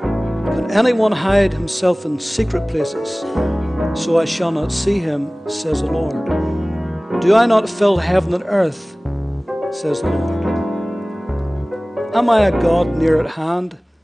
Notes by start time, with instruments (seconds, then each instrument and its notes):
0.02 analog synth bass A1, upright piano F#3 A3 B3 C#4 E4
0.43 upright piano F#3 A3 B3 C#4 D#4
1.28 analog synth bass G#1
2.38 analog synth bass A1
2.54 upright piano B4 E5
2.80 upright piano G#4 C#5
2.95 upright piano E4 A4
3.22 upright piano C#4 F#4
3.35 analog synth bass C#2, upright piano E3 G#3 B3 C#4
3.39 upright piano D#4
3.77 upright piano D#3 G#3 B3 C#4 D#4
3.83 upright piano E3
4.62 analog synth bass B1
5.45 upright piano D#4 G#4
5.72 analog synth bass C#2, upright piano C#4 F#4
5.88 upright piano B3 E4
6.13 upright piano G#3 C#4
6.27 analog synth bass D#2, upright piano F3 G3 A#3 C#4 D#4
7.10 upright piano F3 G3 A#3 C#4 F4
7.96 analog synth bass D#2
9.05 analog synth bass C#2
9.48 upright piano G4 C5
9.62 upright piano G4 C#5
9.89 upright piano F4 A#4
10.02 analog synth bass E2, upright piano F#3 G#3 B3 D4 E4
10.44 upright piano F#3 G#3 B3 D4 E4
11.29 analog synth bass C#2
11.71 upright piano F#4 B4
11.97 upright piano G#4 C#5
12.12 upright piano G#4 D5
12.38 analog synth bass D2, upright piano F#4 B4
12.51 analog synth bass A#1, upright piano G3 A#3 C4 C#4
12.55 upright piano F4
12.61 upright piano D4